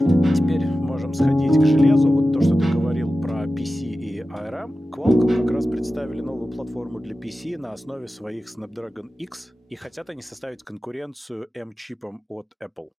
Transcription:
<<
  \new Staff \with { instrumentName = "Felt piano" } { \time 4/4 \key b \major \tempo 4 = 43 <cis cis'>4 <cis cis'>16 <dis dis'>16 <cis cis'>2 r8 | <ais b dis' fis'>1 | }
  \new Staff \with { instrumentName = "Felt piano" } { \clef bass \time 4/4 \key b \major <fis, e b>4. r8 <fis, e ais>8 r4. | b,,1 | }
>>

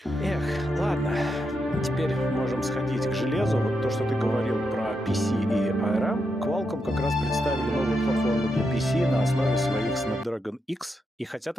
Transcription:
<<
  \new Staff \with { instrumentName = "Violin section" } { \time 4/4 \key d \minor \tempo 4 = 71 r1 | r1 | a''4 d''4 e''8 f''4. | }
  \new Staff \with { instrumentName = "Grand piano" } { \time 4/4 \key d \minor d,16 f'16 a'16 f'16 d'16 f'16 a'16 d'16 c,16 g'16 c''16 g'16 d'16 g'16 c''16 d'16 | a,16 g'16 c''16 g'16 a16 g'16 c''16 a16 g,16 g'16 d''16 g'16 a16 g'16 d''16 a16 | d,8 <a d''>8 <f' d''>8 <a d''>8 c,8 <c' d''>8 <g' d''>8 <c' d''>8 | }
  \new Staff \with { instrumentName = "Viola section" } { \time 4/4 \key d \minor << { f'2 g'2~ | g'2.~ g'8. r16 | f'2 g'2 | } \\ { d'1 | c'2 a4.~ a16 r16 | a2 d'2 | } >> }
  \new Staff \with { instrumentName = "Cello section" } { \clef bass \time 4/4 \key d \minor d2 c2 | a,2 g,4.~ g,16 r16 | d2 c2 | }
>>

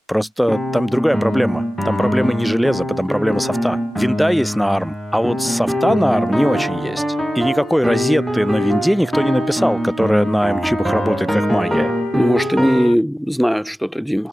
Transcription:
<<
  \new Staff \with { instrumentName = "Grand piano" } { \time 6/8 \key c \phrygian \tempo 4. = 46 r2. | r2. | r8 g'8 f'16 ees'16 f'8 d'16 ees'16 f'8 | g'8 aes'16 g'16 f'8 ees'4. |
f'16 ees'16 f'16 des'16 ees'16 f'16 g'4. | }
  \new Staff \with { instrumentName = "Grand piano" } { \clef bass \time 6/8 \key c \phrygian << { r8 c8 bes,16 aes,16 bes,8 g,16 aes,16 bes,8 | c8 des16 c16 bes,8 aes,4. | r2. | r2. |
r8 c''8 bes'16 aes'16 bes'8 g'16 aes'16 bes'8 | } \\ { r2. | r2. | c16 bes,16 c16 aes,16 bes,16 c16 d4. | b,4. c8 bes,8 aes,8 |
f,8 g,8 aes,8 bes,8 c8 des8 | } >> }
>>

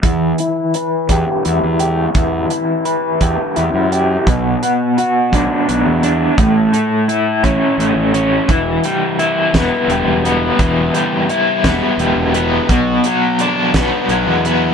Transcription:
<<
  \new Staff \with { instrumentName = "Overdriven electric guitar" } { \time 6/8 \key e \dorian \tempo 4. = 57 e8 e'8 b'8 g'8 e'8 g'8 | e8 e'8 b'8 g'8 e'8 g'8 | b,8 b8 fis'8 d'8 b8 d'8 | a,8 a8 e'8 cis'8 a8 cis'8 |
e8 g8 e'8 b8 g8 b8 | e8 g8 e'8 b8 g8 b8 | b,8 fis8 d'8 b8 fis8 b8 | }
  \new Staff \with { instrumentName = "Fingered electric bass" } { \clef bass \time 6/8 \key e \dorian e,8 r4 e,16 r16 e,16 e,8. | e,8 r4 e,16 r16 e,16 fis,8. | b,,8 r4 b,,16 r16 b,,16 e,8. | a,,8 r4 a,,16 r16 a,,16 a,,8. |
e,,8 r4 e,,16 r16 e,,16 e,,8. | e,,8 r4 e,,16 r16 e,,16 e,,8. | b,,8 r4 b,,16 r16 b,,16 e,8. | }
  \new DrumStaff \with { instrumentName = "Drums" } \drummode { \time 6/8 <hh bd>8 hh8 hh8 <hh bd>8 hh8 hh8 | <hh bd>8 hh8 hh8 <hh bd>8 hh8 hh8 | <hh bd>8 hh8 hh8 <hh bd>8 hh8 hh8 | <hh bd>8 hh8 hh8 <hh bd>8 hh8 hh8 |
<hh bd>8 hh8 hh8 <hh bd sn>8 hh8 hh8 | <hh bd>8 hh8 hh8 <hh bd sn>8 hh8 hh8 | <hh bd>8 hh8 hh8 <hh bd sn>8 hh8 hh8 | }
>>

